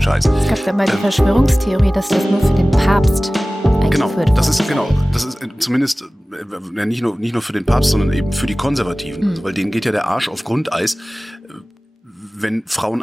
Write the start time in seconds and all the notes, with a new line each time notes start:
Already playing: F#1
0.24 G1 C4 D#4 G4 G#4, kick, closed hi-hat
0.56 closed hi-hat
0.86 snare, closed hi-hat
1.18 C4 D#4 G4 G#4, kick
1.37 G#1
1.48 kick, closed hi-hat
1.79 kick
2.10 G3 C4 D#4 G#4, snare, closed hi-hat
2.42 F1 G3 C4 D#4 G#4
2.73 G1 G3 A#3 D4 A4, kick, closed hi-hat
3.04 kick, closed hi-hat
3.34 snare, closed hi-hat
3.64 G1 G3 A#3 D4 A4, kick
3.96 closed hi-hat
4.27 A1, kick
4.57 snare, closed hi-hat
4.90 F#1
7.67 G1 G3 A#3 D4 A4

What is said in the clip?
Scheiß. Es gab da mal die Ähm, Verschwörungstheorie, dass das nur für den Papst Genau, eingeführt das ist genau, das ist äh, zumindest äh, nicht nur nicht nur für den Papst, sondern eben für die Konservativen, Hm. also, weil denen geht ja der Arsch auf Grundeis, äh, wenn Frauen